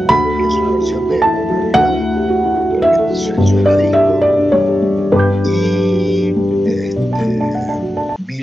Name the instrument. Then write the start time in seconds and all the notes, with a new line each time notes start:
felt piano
Already playing: C#2 F#3 B3 E4 F#4 G4 C#5 F#5
0.09 D2 B5
0.24 A4
0.39 F#4
0.52 G4
0.68 F#4
0.80 E4
0.92 F#4
1.09 A4
1.22 E4 A5
1.36 A4
1.50 F#3
1.61 A4
1.74 D2 F#5
1.88 E4
2.01 F#4
2.15 G4
2.28 F#4
2.44 E4
2.56 F#4
2.70 A4
2.82 E4 E5
2.98 A4
3.10 F#3
3.25 A4
3.37 G1 G2
3.52 G4
3.66 D4 D5
3.80 E4
3.93 G4 E5
4.08 F#4
4.22 G4 D5
4.37 D4
4.52 G3 C#5
4.68 G4
4.82 G3
4.98 G4
5.12 G1 G2 B4 G5
5.16 D6 G6
5.30 D4
5.44 G4
5.61 A4
5.75 G4
5.92 F#4
6.07 G4
6.22 D4
6.36 G3
6.51 G4
6.67 G3
6.83 G4
6.96 B1 D5
7.12 D5 A5
7.17 A3
7.27 F#4
7.36 D4
7.40 D5 A5
7.55 F#5
7.69 D5 A5
7.82 F#4
7.97 D5 A5
8.09 A5